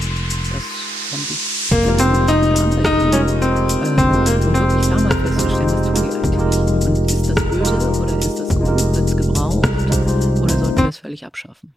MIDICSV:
0, 0, Header, 1, 7, 480
1, 0, Start_track
1, 0, Key_signature, -4, "minor"
1, 0, Tempo, 566038
1, 1448, Time_signature, 4, 2, 24, 8
1, 9250, End_track
2, 0, Start_track
2, 0, Title_t, "Synth texture"
2, 0, Program_c, 0, 99
2, 0, Note_on_c, 0, 84, 74
2, 478, Note_off_c, 0, 84, 0
2, 9250, End_track
3, 0, Start_track
3, 0, Title_t, "Tine electric piano"
3, 0, Program_c, 1, 4
3, 0, Note_on_c, 1, 56, 67
3, 0, Note_on_c, 1, 63, 65
3, 0, Note_on_c, 1, 65, 65
3, 0, Note_on_c, 1, 67, 64
3, 0, Note_on_c, 1, 70, 81
3, 1405, Note_off_c, 1, 56, 0
3, 1412, Note_off_c, 1, 63, 0
3, 1422, Note_off_c, 1, 65, 0
3, 1429, Note_off_c, 1, 67, 0
3, 1437, Note_off_c, 1, 70, 0
3, 1549, Note_on_c, 1, 56, 80
3, 1566, Note_on_c, 1, 63, 77
3, 1578, Note_on_c, 1, 65, 78
3, 1599, Note_on_c, 1, 67, 75
3, 1610, Note_on_c, 1, 70, 93
3, 2609, Note_off_c, 1, 56, 0
3, 2617, Note_off_c, 1, 63, 0
3, 2618, Note_on_c, 1, 56, 84
3, 2623, Note_off_c, 1, 65, 0
3, 2634, Note_off_c, 1, 67, 0
3, 2635, Note_on_c, 1, 63, 81
3, 2640, Note_off_c, 1, 70, 0
3, 2652, Note_on_c, 1, 65, 81
3, 2668, Note_on_c, 1, 67, 81
3, 2678, Note_on_c, 1, 70, 99
3, 3446, Note_off_c, 1, 56, 0
3, 3454, Note_off_c, 1, 63, 0
3, 3460, Note_on_c, 1, 56, 82
3, 3463, Note_off_c, 1, 65, 0
3, 3471, Note_off_c, 1, 67, 0
3, 3476, Note_off_c, 1, 70, 0
3, 3481, Note_on_c, 1, 63, 70
3, 3493, Note_on_c, 1, 65, 77
3, 3508, Note_on_c, 1, 67, 74
3, 3524, Note_on_c, 1, 70, 87
3, 4529, Note_off_c, 1, 56, 0
3, 4540, Note_off_c, 1, 63, 0
3, 4544, Note_on_c, 1, 56, 80
3, 4546, Note_off_c, 1, 65, 0
3, 4552, Note_on_c, 1, 63, 74
3, 4553, Note_off_c, 1, 67, 0
3, 4561, Note_off_c, 1, 70, 0
3, 4562, Note_on_c, 1, 65, 75
3, 4568, Note_on_c, 1, 67, 77
3, 4577, Note_on_c, 1, 72, 87
3, 4649, Note_off_c, 1, 56, 0
3, 4653, Note_off_c, 1, 63, 0
3, 4658, Note_off_c, 1, 65, 0
3, 4661, Note_off_c, 1, 67, 0
3, 4663, Note_on_c, 1, 56, 78
3, 4666, Note_off_c, 1, 72, 0
3, 4673, Note_on_c, 1, 63, 69
3, 4682, Note_on_c, 1, 65, 72
3, 4685, Note_on_c, 1, 67, 70
3, 4694, Note_on_c, 1, 72, 88
3, 5006, Note_off_c, 1, 56, 0
3, 5011, Note_off_c, 1, 63, 0
3, 5015, Note_off_c, 1, 65, 0
3, 5017, Note_off_c, 1, 67, 0
3, 5022, Note_off_c, 1, 72, 0
3, 5029, Note_on_c, 1, 56, 85
3, 5036, Note_on_c, 1, 63, 81
3, 5041, Note_on_c, 1, 65, 78
3, 5051, Note_on_c, 1, 67, 77
3, 5062, Note_on_c, 1, 70, 91
3, 5361, Note_off_c, 1, 56, 0
3, 5371, Note_on_c, 1, 56, 84
3, 5373, Note_off_c, 1, 63, 0
3, 5378, Note_off_c, 1, 65, 0
3, 5383, Note_off_c, 1, 67, 0
3, 5383, Note_on_c, 1, 63, 77
3, 5388, Note_off_c, 1, 70, 0
3, 5404, Note_on_c, 1, 65, 82
3, 5417, Note_on_c, 1, 67, 79
3, 5433, Note_on_c, 1, 70, 95
3, 6439, Note_off_c, 1, 56, 0
3, 6446, Note_off_c, 1, 63, 0
3, 6449, Note_on_c, 1, 56, 90
3, 6457, Note_off_c, 1, 65, 0
3, 6463, Note_off_c, 1, 67, 0
3, 6463, Note_on_c, 1, 63, 79
3, 6471, Note_off_c, 1, 70, 0
3, 6476, Note_on_c, 1, 65, 83
3, 6495, Note_on_c, 1, 67, 82
3, 6505, Note_on_c, 1, 70, 100
3, 7282, Note_off_c, 1, 56, 0
3, 7289, Note_off_c, 1, 63, 0
3, 7295, Note_off_c, 1, 65, 0
3, 7297, Note_on_c, 1, 56, 84
3, 7304, Note_off_c, 1, 67, 0
3, 7310, Note_off_c, 1, 70, 0
3, 7316, Note_on_c, 1, 63, 79
3, 7326, Note_on_c, 1, 65, 79
3, 7347, Note_on_c, 1, 67, 73
3, 7363, Note_on_c, 1, 70, 86
3, 8368, Note_off_c, 1, 56, 0
3, 8377, Note_off_c, 1, 63, 0
3, 8382, Note_off_c, 1, 65, 0
3, 8391, Note_on_c, 1, 56, 77
3, 8393, Note_off_c, 1, 67, 0
3, 8398, Note_on_c, 1, 63, 74
3, 8401, Note_off_c, 1, 70, 0
3, 8403, Note_on_c, 1, 65, 74
3, 8414, Note_on_c, 1, 67, 70
3, 8414, Note_on_c, 1, 72, 84
3, 8492, Note_off_c, 1, 56, 0
3, 8496, Note_off_c, 1, 63, 0
3, 8499, Note_off_c, 1, 65, 0
3, 8504, Note_off_c, 1, 67, 0
3, 8504, Note_off_c, 1, 72, 0
3, 8519, Note_on_c, 1, 56, 80
3, 8529, Note_on_c, 1, 63, 73
3, 8534, Note_on_c, 1, 65, 67
3, 8541, Note_on_c, 1, 67, 67
3, 8553, Note_on_c, 1, 72, 85
3, 8854, Note_off_c, 1, 56, 0
3, 8859, Note_off_c, 1, 63, 0
3, 8861, Note_off_c, 1, 65, 0
3, 8865, Note_off_c, 1, 67, 0
3, 8871, Note_off_c, 1, 72, 0
3, 8875, Note_on_c, 1, 57, 81
3, 8879, Note_on_c, 1, 60, 72
3, 8887, Note_on_c, 1, 63, 74
3, 8895, Note_on_c, 1, 65, 72
3, 8907, Note_on_c, 1, 72, 90
3, 9210, Note_off_c, 1, 57, 0
3, 9217, Note_off_c, 1, 60, 0
3, 9220, Note_off_c, 1, 63, 0
3, 9220, Note_on_c, 1, 57, 87
3, 9225, Note_off_c, 1, 65, 0
3, 9231, Note_off_c, 1, 72, 0
3, 9250, Note_off_c, 1, 57, 0
3, 9250, End_track
4, 0, Start_track
4, 0, Title_t, "Grand piano"
4, 0, Program_c, 2, 0
4, 1455, Note_on_c, 2, 58, 94
4, 1692, Note_on_c, 2, 60, 101
4, 1699, Note_off_c, 2, 58, 0
4, 1937, Note_off_c, 2, 60, 0
4, 1937, Note_on_c, 2, 63, 107
4, 2379, Note_off_c, 2, 63, 0
4, 2421, Note_on_c, 2, 63, 114
4, 2653, Note_on_c, 2, 61, 96
4, 2661, Note_off_c, 2, 63, 0
4, 2706, Note_off_c, 2, 61, 0
4, 2897, Note_on_c, 2, 60, 88
4, 3340, Note_off_c, 2, 60, 0
4, 3373, Note_on_c, 2, 60, 98
4, 3594, Note_off_c, 2, 60, 0
4, 3614, Note_on_c, 2, 58, 86
4, 3668, Note_off_c, 2, 58, 0
4, 3852, Note_on_c, 2, 60, 84
4, 5016, Note_off_c, 2, 60, 0
4, 9143, Note_on_c, 2, 60, 97
4, 9250, Note_off_c, 2, 60, 0
4, 9250, End_track
5, 0, Start_track
5, 0, Title_t, "Fretless electric bass"
5, 0, Program_c, 3, 35
5, 0, Note_on_c, 3, 29, 79
5, 492, Note_off_c, 3, 29, 0
5, 1454, Note_on_c, 3, 29, 95
5, 3183, Note_off_c, 3, 29, 0
5, 3373, Note_on_c, 3, 29, 92
5, 5103, Note_off_c, 3, 29, 0
5, 5287, Note_on_c, 3, 29, 91
5, 7020, Note_off_c, 3, 29, 0
5, 7212, Note_on_c, 3, 29, 87
5, 8167, Note_off_c, 3, 29, 0
5, 8172, Note_on_c, 3, 36, 93
5, 9063, Note_off_c, 3, 36, 0
5, 9134, Note_on_c, 3, 29, 97
5, 9250, Note_off_c, 3, 29, 0
5, 9250, End_track
6, 0, Start_track
6, 0, Title_t, "Riser"
6, 0, Program_c, 4, 103
6, 0, Note_on_c, 4, 60, 63
6, 1447, Note_off_c, 4, 60, 0
6, 9250, End_track
7, 0, Start_track
7, 0, Title_t, "Drums"
7, 13, Note_on_c, 9, 82, 40
7, 98, Note_off_c, 9, 82, 0
7, 136, Note_on_c, 9, 82, 19
7, 221, Note_off_c, 9, 82, 0
7, 256, Note_on_c, 9, 82, 71
7, 341, Note_off_c, 9, 82, 0
7, 375, Note_on_c, 9, 82, 32
7, 460, Note_off_c, 9, 82, 0
7, 1453, Note_on_c, 9, 36, 116
7, 1455, Note_on_c, 9, 82, 45
7, 1538, Note_off_c, 9, 36, 0
7, 1540, Note_off_c, 9, 82, 0
7, 1576, Note_on_c, 9, 82, 22
7, 1661, Note_off_c, 9, 82, 0
7, 1684, Note_on_c, 9, 42, 94
7, 1690, Note_on_c, 9, 82, 72
7, 1768, Note_off_c, 9, 42, 0
7, 1775, Note_off_c, 9, 82, 0
7, 1817, Note_on_c, 9, 82, 35
7, 1902, Note_off_c, 9, 82, 0
7, 1932, Note_on_c, 9, 82, 44
7, 2017, Note_off_c, 9, 82, 0
7, 2059, Note_on_c, 9, 82, 22
7, 2144, Note_off_c, 9, 82, 0
7, 2170, Note_on_c, 9, 42, 88
7, 2177, Note_on_c, 9, 82, 74
7, 2255, Note_off_c, 9, 42, 0
7, 2262, Note_off_c, 9, 82, 0
7, 2303, Note_on_c, 9, 82, 34
7, 2388, Note_off_c, 9, 82, 0
7, 2412, Note_on_c, 9, 36, 121
7, 2414, Note_on_c, 9, 37, 83
7, 2420, Note_on_c, 9, 82, 46
7, 2497, Note_off_c, 9, 36, 0
7, 2499, Note_off_c, 9, 37, 0
7, 2505, Note_off_c, 9, 82, 0
7, 2542, Note_on_c, 9, 82, 23
7, 2627, Note_off_c, 9, 82, 0
7, 2650, Note_on_c, 9, 42, 96
7, 2656, Note_on_c, 9, 82, 77
7, 2734, Note_off_c, 9, 42, 0
7, 2741, Note_off_c, 9, 82, 0
7, 2781, Note_on_c, 9, 82, 37
7, 2865, Note_off_c, 9, 82, 0
7, 2900, Note_on_c, 9, 82, 43
7, 2984, Note_off_c, 9, 82, 0
7, 3021, Note_on_c, 9, 82, 21
7, 3106, Note_off_c, 9, 82, 0
7, 3132, Note_on_c, 9, 42, 92
7, 3138, Note_on_c, 9, 82, 78
7, 3217, Note_off_c, 9, 42, 0
7, 3223, Note_off_c, 9, 82, 0
7, 3264, Note_on_c, 9, 82, 32
7, 3348, Note_off_c, 9, 82, 0
7, 3373, Note_on_c, 9, 36, 121
7, 3380, Note_on_c, 9, 82, 47
7, 3457, Note_off_c, 9, 36, 0
7, 3464, Note_off_c, 9, 82, 0
7, 3504, Note_on_c, 9, 82, 24
7, 3589, Note_off_c, 9, 82, 0
7, 3613, Note_on_c, 9, 42, 95
7, 3620, Note_on_c, 9, 82, 81
7, 3698, Note_off_c, 9, 42, 0
7, 3704, Note_off_c, 9, 82, 0
7, 3745, Note_on_c, 9, 82, 38
7, 3829, Note_off_c, 9, 82, 0
7, 3858, Note_on_c, 9, 82, 44
7, 3943, Note_off_c, 9, 82, 0
7, 3984, Note_on_c, 9, 82, 23
7, 4069, Note_off_c, 9, 82, 0
7, 4093, Note_on_c, 9, 42, 85
7, 4099, Note_on_c, 9, 82, 83
7, 4178, Note_off_c, 9, 42, 0
7, 4184, Note_off_c, 9, 82, 0
7, 4225, Note_on_c, 9, 82, 37
7, 4310, Note_off_c, 9, 82, 0
7, 4331, Note_on_c, 9, 36, 123
7, 4331, Note_on_c, 9, 37, 85
7, 4338, Note_on_c, 9, 82, 47
7, 4416, Note_off_c, 9, 36, 0
7, 4416, Note_off_c, 9, 37, 0
7, 4423, Note_off_c, 9, 82, 0
7, 4462, Note_on_c, 9, 82, 24
7, 4547, Note_off_c, 9, 82, 0
7, 4570, Note_on_c, 9, 36, 116
7, 4571, Note_on_c, 9, 42, 99
7, 4577, Note_on_c, 9, 82, 84
7, 4655, Note_off_c, 9, 36, 0
7, 4656, Note_off_c, 9, 42, 0
7, 4662, Note_off_c, 9, 82, 0
7, 4701, Note_on_c, 9, 82, 36
7, 4786, Note_off_c, 9, 82, 0
7, 4819, Note_on_c, 9, 82, 45
7, 4903, Note_off_c, 9, 82, 0
7, 4944, Note_on_c, 9, 82, 24
7, 5029, Note_off_c, 9, 82, 0
7, 5050, Note_on_c, 9, 42, 92
7, 5057, Note_on_c, 9, 82, 78
7, 5135, Note_off_c, 9, 42, 0
7, 5142, Note_off_c, 9, 82, 0
7, 5181, Note_on_c, 9, 82, 33
7, 5266, Note_off_c, 9, 82, 0
7, 5288, Note_on_c, 9, 36, 122
7, 5296, Note_on_c, 9, 82, 45
7, 5373, Note_off_c, 9, 36, 0
7, 5381, Note_off_c, 9, 82, 0
7, 5417, Note_on_c, 9, 82, 23
7, 5502, Note_off_c, 9, 82, 0
7, 5530, Note_on_c, 9, 42, 86
7, 5536, Note_on_c, 9, 82, 80
7, 5614, Note_off_c, 9, 42, 0
7, 5621, Note_off_c, 9, 82, 0
7, 5660, Note_on_c, 9, 82, 36
7, 5744, Note_off_c, 9, 82, 0
7, 5776, Note_on_c, 9, 82, 47
7, 5861, Note_off_c, 9, 82, 0
7, 5895, Note_on_c, 9, 82, 25
7, 5979, Note_off_c, 9, 82, 0
7, 6007, Note_on_c, 9, 42, 81
7, 6014, Note_on_c, 9, 82, 81
7, 6092, Note_off_c, 9, 42, 0
7, 6098, Note_off_c, 9, 82, 0
7, 6136, Note_on_c, 9, 82, 35
7, 6220, Note_off_c, 9, 82, 0
7, 6248, Note_on_c, 9, 36, 127
7, 6249, Note_on_c, 9, 37, 79
7, 6255, Note_on_c, 9, 82, 47
7, 6333, Note_off_c, 9, 36, 0
7, 6333, Note_off_c, 9, 37, 0
7, 6340, Note_off_c, 9, 82, 0
7, 6378, Note_on_c, 9, 82, 23
7, 6462, Note_off_c, 9, 82, 0
7, 6486, Note_on_c, 9, 42, 90
7, 6492, Note_on_c, 9, 82, 80
7, 6571, Note_off_c, 9, 42, 0
7, 6577, Note_off_c, 9, 82, 0
7, 6615, Note_on_c, 9, 82, 35
7, 6700, Note_off_c, 9, 82, 0
7, 6732, Note_on_c, 9, 82, 43
7, 6817, Note_off_c, 9, 82, 0
7, 6851, Note_on_c, 9, 82, 24
7, 6936, Note_off_c, 9, 82, 0
7, 6967, Note_on_c, 9, 42, 90
7, 6973, Note_on_c, 9, 82, 82
7, 7052, Note_off_c, 9, 42, 0
7, 7058, Note_off_c, 9, 82, 0
7, 7090, Note_on_c, 9, 82, 35
7, 7175, Note_off_c, 9, 82, 0
7, 7209, Note_on_c, 9, 36, 123
7, 7214, Note_on_c, 9, 82, 47
7, 7294, Note_off_c, 9, 36, 0
7, 7299, Note_off_c, 9, 82, 0
7, 7336, Note_on_c, 9, 82, 23
7, 7420, Note_off_c, 9, 82, 0
7, 7448, Note_on_c, 9, 42, 89
7, 7454, Note_on_c, 9, 82, 82
7, 7533, Note_off_c, 9, 42, 0
7, 7539, Note_off_c, 9, 82, 0
7, 7577, Note_on_c, 9, 82, 36
7, 7661, Note_off_c, 9, 82, 0
7, 7694, Note_on_c, 9, 82, 46
7, 7779, Note_off_c, 9, 82, 0
7, 7819, Note_on_c, 9, 82, 24
7, 7904, Note_off_c, 9, 82, 0
7, 7931, Note_on_c, 9, 36, 61
7, 7931, Note_on_c, 9, 42, 80
7, 7937, Note_on_c, 9, 82, 81
7, 8016, Note_off_c, 9, 36, 0
7, 8016, Note_off_c, 9, 42, 0
7, 8022, Note_off_c, 9, 82, 0
7, 8062, Note_on_c, 9, 82, 35
7, 8147, Note_off_c, 9, 82, 0
7, 8171, Note_on_c, 9, 36, 127
7, 8171, Note_on_c, 9, 37, 78
7, 8178, Note_on_c, 9, 82, 44
7, 8256, Note_off_c, 9, 36, 0
7, 8256, Note_off_c, 9, 37, 0
7, 8262, Note_off_c, 9, 82, 0
7, 8302, Note_on_c, 9, 82, 24
7, 8387, Note_off_c, 9, 82, 0
7, 8412, Note_on_c, 9, 36, 120
7, 8412, Note_on_c, 9, 42, 83
7, 8418, Note_on_c, 9, 82, 86
7, 8496, Note_off_c, 9, 36, 0
7, 8497, Note_off_c, 9, 42, 0
7, 8503, Note_off_c, 9, 82, 0
7, 8546, Note_on_c, 9, 82, 35
7, 8631, Note_off_c, 9, 82, 0
7, 8660, Note_on_c, 9, 82, 47
7, 8745, Note_off_c, 9, 82, 0
7, 8783, Note_on_c, 9, 82, 24
7, 8868, Note_off_c, 9, 82, 0
7, 8891, Note_on_c, 9, 36, 64
7, 8892, Note_on_c, 9, 42, 85
7, 8898, Note_on_c, 9, 82, 83
7, 8976, Note_off_c, 9, 36, 0
7, 8977, Note_off_c, 9, 42, 0
7, 8983, Note_off_c, 9, 82, 0
7, 9024, Note_on_c, 9, 82, 33
7, 9109, Note_off_c, 9, 82, 0
7, 9130, Note_on_c, 9, 36, 113
7, 9139, Note_on_c, 9, 82, 46
7, 9215, Note_off_c, 9, 36, 0
7, 9223, Note_off_c, 9, 82, 0
7, 9250, End_track
0, 0, End_of_file